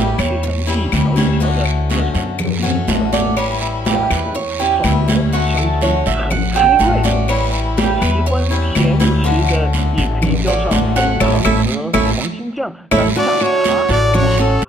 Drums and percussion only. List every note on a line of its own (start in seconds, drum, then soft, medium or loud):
0.19 high conga soft
0.19 short guiro medium
0.19 claves medium
0.44 high conga soft
0.44 long guiro medium
0.68 high conga soft
0.92 high conga medium
0.92 short guiro medium
0.92 claves medium
1.17 high conga medium
1.17 short guiro medium
1.41 high conga soft
1.41 long guiro medium
1.66 high conga soft
1.66 claves medium
1.91 high conga medium
1.91 short guiro medium
2.15 high conga soft
2.15 short guiro medium
2.39 high conga soft
2.39 low conga medium
2.39 long guiro medium
2.39 claves medium
2.64 high conga soft
2.64 low conga medium
2.88 high conga medium
2.88 short guiro medium
3.13 high conga medium
3.13 short guiro medium
3.37 long guiro medium
3.37 claves medium
3.61 high conga soft
3.86 high conga medium
3.86 short guiro medium
4.10 high conga soft
4.10 short guiro medium
4.10 claves medium
4.35 high conga soft
4.35 long guiro medium
4.59 high conga soft
4.84 high conga medium
4.84 short guiro medium
4.84 claves medium
5.08 high conga medium
5.08 short guiro medium
5.33 high conga soft
5.33 long guiro medium
5.57 high conga soft
5.57 claves medium
5.81 high conga medium
5.81 short guiro medium
6.06 high conga soft
6.06 short guiro medium
6.30 high conga soft
6.30 low conga medium
6.30 long guiro medium
6.30 claves medium
6.56 high conga soft
6.80 high conga medium
6.80 short guiro medium
7.04 high conga medium
7.04 short guiro medium
7.29 high conga soft
7.29 long guiro medium
7.29 claves medium
7.54 high conga soft
7.78 high conga medium
7.78 short guiro medium
8.02 high conga soft
8.02 short guiro medium
8.02 claves medium
8.27 high conga soft
8.27 long guiro medium
8.52 high conga soft
8.75 high conga medium
8.75 short guiro medium
8.75 claves medium
9.00 high conga medium
9.00 short guiro medium
9.25 high conga soft
9.25 long guiro medium
9.49 high conga soft
9.49 claves medium
9.73 high conga medium
9.73 short guiro medium
9.98 high conga soft
9.98 short guiro medium
10.22 high conga soft
10.22 low conga medium
10.22 long guiro medium
10.22 claves medium
10.47 high conga soft
10.71 high conga medium
10.71 short guiro medium
10.96 high conga medium
10.96 short guiro medium
11.20 high conga loud
11.20 long guiro loud
11.20 claves loud
11.45 high conga loud
11.45 long guiro medium
11.45 claves loud
11.94 high conga medium
11.94 long guiro medium
11.94 claves loud
12.91 high conga loud
12.91 long guiro loud
12.91 claves loud
13.15 high conga soft
13.15 long guiro medium
13.40 high conga soft
13.40 claves medium
13.64 high conga medium
13.64 short guiro medium
13.89 high conga soft
13.89 short guiro medium
14.13 high conga soft
14.13 low conga medium
14.13 long guiro medium
14.13 claves medium
14.39 high conga soft
14.62 short guiro medium